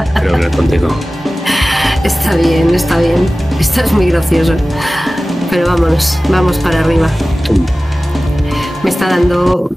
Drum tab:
RD |x-x-x-x-x-x-x-xx|x-x-x-x-x-x-xx-x|x-x-x-x-x-xxxxx-|x-x-x-x-x---x-x-|
HH |xx-xxx-xxx-xxx-x|xx-xxx-xxx-xxx-x|xx-xxx-xxx-xxx-x|xx-xxx-xxxoxxx-x|
SD |----o--o--ooo--o|-o--o-----o--o--|o---o--o--oooo--|-o--o-------o---|
BD |o----oo------o--|o----------o--o-|-o---oo---------|o---------o--o-o|

RD |x-x-x-x-x-x-x-xx|
HH |xx-xxx-xxx-xxx-x|
SD |----o--o--ooo--o|
BD |o----oo------o--|